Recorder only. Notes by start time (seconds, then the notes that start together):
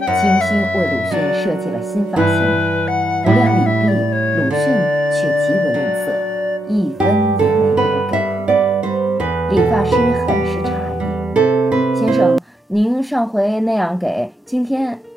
0.00 G5
0.07 F#5
0.41 E5
1.10 D5 D#5
2.17 B4
2.88 F#5
3.25 E5
3.46 F#5
3.66 E5
3.88 D5
4.09 C#5 D5
4.52 D5